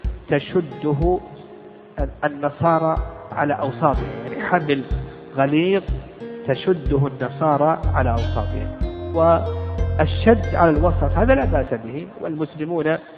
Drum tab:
BD |o--o--o--o--|o--o--o--o--|o--o--o--o--|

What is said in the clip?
تشده النصارى على أوساطها يعني حبل غليظ تشده النصارى على أوساطها والشد على الوسط هذا لا بأس به والمسلمون